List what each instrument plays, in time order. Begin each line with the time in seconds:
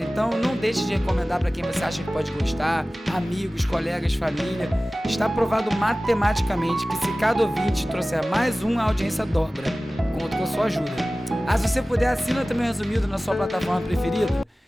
Already playing: fretless electric bass C#2, grand piano E3 F#3 B3 D#4 D#5
0.31 grand piano C#5, muted fretless electric bass stroke, snare, ride
0.43 fretless electric bass B1, snare, hi-hat pedal, ride
0.76 grand piano E3 F#3 B3 D#4 G#4
0.96 kick, ride
1.08 fretless electric bass E1, grand piano B4, kick, ride
1.41 kick
1.63 grand piano C#5, snare, ride
1.73 fretless electric bass G1, snare, hi-hat pedal, ride
1.98 snare
2.07 grand piano A4
2.28 ride
2.40 fretless electric bass F#1, grand piano A3 B3 E4 G#4, kick, ride
2.94 muted fretless electric bass stroke, ride
3.06 fretless electric bass A1, snare, hi-hat pedal, ride
3.59 kick, ride
3.73 fretless electric bass C#2, ride
4.05 kick
4.27 snare, ride
4.37 fretless electric bass B1, grand piano C#5, snare, hi-hat pedal, ride
4.60 grand piano D#5, snare
4.72 grand piano E5, kick
4.92 grand piano F#5, muted fretless electric bass stroke, ride
5.04 fretless electric bass F#1, grand piano G#3 A3 B3 E4, ride
5.26 grand piano G#5
5.38 grand piano A5
5.59 grand piano F#5, muted fretless electric bass stroke, ride
5.71 fretless electric bass A1, grand piano G#5, snare, hi-hat pedal, ride
5.92 grand piano A5
6.04 grand piano B5
6.23 grand piano G#5, kick, ride
6.36 fretless electric bass B1, grand piano A5, kick, ride
6.57 grand piano B5
6.69 grand piano C#6
6.90 grand piano A5, snare, ride
7.02 fretless electric bass C#2, grand piano B5, snare, hi-hat pedal, ride
7.23 grand piano A5, snare
7.35 fretless electric bass C#2, grand piano G#5
7.57 grand piano F#5, ride
7.68 grand piano E3 F#3 B3 D#4, kick, ride
7.89 grand piano E5
8.01 grand piano D#5
8.22 grand piano C#5, muted fretless electric bass stroke, ride
8.34 fretless electric bass B1, snare, hi-hat pedal, ride
8.87 kick, ride
8.99 fretless electric bass G#1, grand piano E3 F#3 B3 D#4, ride
9.33 kick
9.54 muted fretless electric bass stroke, snare, ride
9.65 fretless electric bass D2, grand piano D#5, snare, hi-hat pedal, ride
9.89 snare
9.98 grand piano E3 F#3 B3 E4 E5, kick
10.20 ride
10.32 fretless electric bass C#2, grand piano F#5, ride
10.54 grand piano D#5, snare
10.76 grand piano E5
10.86 muted fretless electric bass stroke, snare, ride
10.97 fretless electric bass B1, grand piano F#5, snare, hi-hat pedal, ride
11.30 grand piano E3 F#3 B3 D#4 G#5
11.51 kick, ride
11.64 fretless electric bass E1, grand piano E5, kick, ride
11.96 grand piano D#5, kick
12.18 snare, ride
12.28 fretless electric bass G1, snare, hi-hat pedal, ride
12.53 snare
12.83 ride
12.95 fretless electric bass F#1, kick, ride
13.18 snare
13.31 tenor saxophone A3
13.50 muted fretless electric bass stroke, snare, ride
13.61 fretless electric bass G#1, tenor saxophone A3, snare, hi-hat pedal, ride
13.93 grand piano E3 A3 B3 G#4, tenor saxophone B3, kick
14.15 ride
14.28 fretless electric bass C#2, tenor saxophone C#4, kick, ride